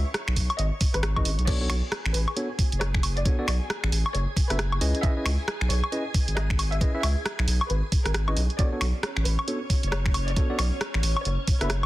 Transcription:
Already playing: C#5 C#6
0.14 cross-stick, closed hi-hat
0.28 B1, finger snap
0.36 B1, kick, open hi-hat
0.50 closed hi-hat, high woodblock
0.59 G#1 D#5, closed hi-hat
0.81 kick, open hi-hat
0.94 G#1 B4, cross-stick, closed hi-hat
1.03 cross-stick, closed hi-hat
1.16 G#1 C#4 E4 G#4 B4 D#5, kick, high woodblock
1.25 G#1, open hi-hat
1.39 B1, closed hi-hat
1.47 B3 D4 F#4 G#4 A4 C#5 D5 G#5, kick, closed hi-hat, crash
1.61 B3 D4 F#4 A4 C#5
1.70 B1, finger snap, open hi-hat, high woodblock
1.92 cross-stick, closed hi-hat
2.05 A1, finger snap
2.14 A1 B4, open hi-hat
2.28 high woodblock
2.37 B3 D4 F#4 A4 C#5, closed hi-hat
2.59 kick, open hi-hat
2.72 F#1, closed hi-hat
2.81 C#5, cross-stick, closed hi-hat
2.94 finger snap, kick
3.03 open hi-hat, high woodblock
3.17 D5, closed hi-hat
3.25 B3 D4 F#4 A4 C#5, kick, closed hi-hat
3.39 B3 D4 F#4 A4 D5
3.48 B1 D5, finger snap, open hi-hat, high woodblock
3.70 cross-stick, closed hi-hat
3.83 A1, finger snap
3.92 A1, open hi-hat
4.06 high woodblock
4.14 F#1 C#5, closed hi-hat
4.37 kick, open hi-hat
4.50 F#1 B3 D4 F#4 A4 B4 E5, cross-stick, closed hi-hat
4.59 cross-stick, closed hi-hat
4.72 high woodblock
4.81 C#2 C#4 E4 G#4 B4 D#5, open hi-hat
4.95 closed hi-hat
5.03 C#4 E4 G#4 B4 D#5 E5, kick, closed hi-hat
5.17 C#4 E4 G#4 B4 D#5
5.25 C#2, finger snap, open hi-hat, high woodblock
5.48 cross-stick, closed hi-hat
5.61 B1, finger snap
5.70 B1 C#5, open hi-hat
5.84 high woodblock
5.92 C#4 E4 G#4 B4 D#5, closed hi-hat
6.14 kick, open hi-hat
6.28 G#1, closed hi-hat
6.37 D#5, cross-stick, closed hi-hat
6.50 finger snap, kick
6.59 open hi-hat, high woodblock
6.72 E5, closed hi-hat
6.81 C#4 E4 G#4 B4 D#5, kick, closed hi-hat
6.95 C#4 E4 G#4 B4 E5
7.03 C#2 E5, finger snap, open hi-hat, high woodblock
7.26 cross-stick, closed hi-hat
7.39 B1, finger snap
7.48 B1, open hi-hat
7.61 high woodblock
7.70 G#1 B4, closed hi-hat
7.92 kick, open hi-hat
8.05 G#1 A#4, cross-stick, closed hi-hat
8.14 cross-stick, closed hi-hat
8.28 C#4 E4 G#4 B4 D#5, high woodblock
8.36 B1, open hi-hat
8.50 closed hi-hat
8.58 B3 C#4 D4 F#4 A4 C#5 D5, kick, closed hi-hat
8.72 B3 D4 F#4 A4 C#5
8.81 B1, finger snap, open hi-hat, high woodblock
9.03 cross-stick, closed hi-hat
9.17 A1, finger snap
9.25 A1 B4, open hi-hat
9.39 high woodblock
9.48 B3 D4 F#4 A4 C#5, closed hi-hat
9.70 kick, open hi-hat
9.83 F#1, closed hi-hat
9.92 C#5, cross-stick, closed hi-hat
10.06 finger snap, kick
10.14 open hi-hat, high woodblock
10.28 D5, closed hi-hat
10.36 B3 D4 F#4 A4 C#5, kick, closed hi-hat
10.50 B3 D4 F#4 A4 D5
10.59 B1 D5, finger snap, open hi-hat, high woodblock
10.81 cross-stick, closed hi-hat
10.94 A1, finger snap
11.03 A1, open hi-hat
11.17 high woodblock
11.25 F#1 C#5, closed hi-hat
11.47 kick, open hi-hat
11.61 F#1 B3 D4 F#4 A4 B4 E5, cross-stick, closed hi-hat
11.70 cross-stick, closed hi-hat

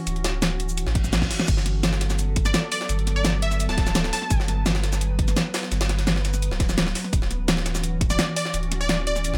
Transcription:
Already playing: E3 C#4 F#4
0.07 D1, closed hi-hat, shaker
0.16 closed hi-hat
0.24 snare, closed hi-hat, shaker
0.42 snare, closed hi-hat, shaker
0.60 closed hi-hat, shaker
0.69 shaker
0.78 closed hi-hat, reverse cymbal, shaker
0.86 A1, snare
0.95 kick, closed hi-hat, shaker
1.04 snare, shaker
1.13 snare, closed hi-hat, shaker
1.22 kick, snare
1.31 snare, closed hi-hat, open hi-hat, shaker
1.40 snare
1.48 G1 F#3 B3 A4, kick, closed hi-hat, crash, shaker
1.57 snare
1.66 snare, closed hi-hat, shaker
1.83 snare, closed hi-hat, shaker
1.93 snare
2.01 snare, closed hi-hat, shaker
2.10 snare, shaker
2.19 closed hi-hat, shaker
2.36 kick, closed hi-hat
2.45 D5, snare, closed hi-hat, shaker
2.54 snare, closed hi-hat, shaker
2.72 D5, closed hi-hat, open hi-hat, shaker
2.81 snare
2.89 G1, closed hi-hat, shaker
2.99 closed hi-hat
3.07 snare, closed hi-hat, shaker
3.16 D5
3.25 snare, closed hi-hat, shaker
3.42 E5, closed hi-hat, shaker
3.51 snare, shaker
3.60 closed hi-hat, shaker
3.69 D1 A5, snare
3.78 kick, snare, closed hi-hat
3.87 snare, shaker
3.95 snare, closed hi-hat, shaker
4.04 snare
4.13 A5, snare, closed hi-hat, open hi-hat, shaker
4.22 snare
4.30 G1 B4, kick, closed hi-hat, shaker
4.40 snare
4.48 snare, closed hi-hat, shaker
4.66 snare, closed hi-hat, shaker
4.75 snare
4.84 snare, closed hi-hat, shaker
4.93 snare, shaker
5.01 closed hi-hat, shaker
5.19 kick, closed hi-hat
5.28 snare, closed hi-hat, shaker
5.36 snare, closed hi-hat, shaker
5.54 snare, closed hi-hat, open hi-hat, shaker
5.63 snare
5.72 G1, snare, closed hi-hat, shaker
5.81 snare, closed hi-hat
5.89 snare, closed hi-hat, shaker
5.99 snare, closed hi-hat
6.07 snare, closed hi-hat, shaker
6.16 snare
6.25 snare, closed hi-hat, shaker
6.34 snare, shaker
6.42 closed hi-hat, shaker
6.51 D1, snare
6.60 kick, snare, closed hi-hat
6.69 snare, shaker
6.78 snare, closed hi-hat, shaker
6.87 snare
6.95 snare, closed hi-hat, open hi-hat, shaker
7.04 snare
7.13 D1 E3 C#4 F#4, kick, closed hi-hat, shaker
7.22 snare
7.31 snare, closed hi-hat, shaker
7.48 snare, closed hi-hat, shaker
7.57 snare
7.66 snare, closed hi-hat, shaker
7.75 snare, shaker
7.84 closed hi-hat, shaker
8.01 kick, closed hi-hat
8.10 D5, snare, closed hi-hat, shaker
8.19 snare, closed hi-hat, shaker
8.36 D5, closed hi-hat, open hi-hat, shaker
8.45 snare
8.54 D1, closed hi-hat, shaker
8.63 closed hi-hat
8.72 snare, closed hi-hat, shaker
8.81 D5
8.89 snare, closed hi-hat, shaker
9.07 D5, closed hi-hat, shaker
9.16 snare, shaker
9.24 closed hi-hat, shaker
9.33 A1, snare

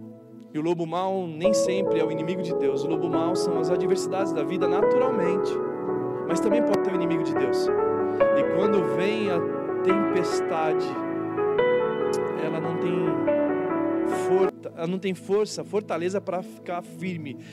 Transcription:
1.42 A2 C#3 E3 F#3 A3 C#4 E4 F#4 C#5
1.65 B4
1.86 A4
2.50 G#4
2.92 F#4
3.13 E4
3.34 G#4
3.55 F#4
4.19 E4
4.61 G#4
4.81 D3 F#3 A3 D4 F#4 B4
5.03 A4
5.25 G#4
5.88 F#4
6.30 E4
6.51 D4
6.72 F#4
6.93 E4
7.36 F#4
7.67 G#4
7.78 A4
7.99 F#4
8.18 C#3 E3 F#3 A3 C#4 E4 C#5
8.41 B4
8.62 A4
9.26 G#4
9.68 F#4
9.89 E4
10.10 G#4
10.32 F#4
10.95 E4
11.37 G#4
11.57 A2 D3 F#3 A3 D4 F#4 B4
11.80 A4
12.01 G#4
12.64 F#4
13.06 E4
13.27 D4
13.49 F#4
13.70 E4
14.12 F#4
14.44 G#4

